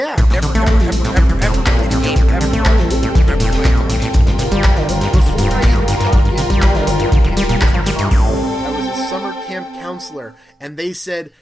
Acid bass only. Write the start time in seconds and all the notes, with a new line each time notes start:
0.18 A2
0.30 A2
0.43 D3
0.55 A3
0.80 E3
0.92 A3
1.05 A2
1.17 E3
1.29 E3
1.42 A2
1.67 A#2
1.79 A2
1.91 A2
2.04 A2
2.16 A2
2.29 A2
2.41 D3
2.53 A3
2.78 E3
2.90 A3
3.03 A2
3.15 E3
3.28 E3
3.40 A2
3.65 A#2
3.77 A2
3.90 A2
4.02 A2
4.14 G2
4.27 G2
4.39 C3
4.52 G3
4.76 D3
4.89 G3
5.01 G2
5.14 D3
5.26 D3
5.38 G2
5.63 A2
5.76 G2
5.88 G2
6.01 G2
6.13 G2
6.25 G2
6.38 C3
6.50 G3
6.75 D3
6.87 G3
7.00 G2
7.12 D3
7.24 D3
7.37 G3
7.49 A#2
7.62 D3
7.74 F3
7.86 G3
7.99 G2
8.11 A2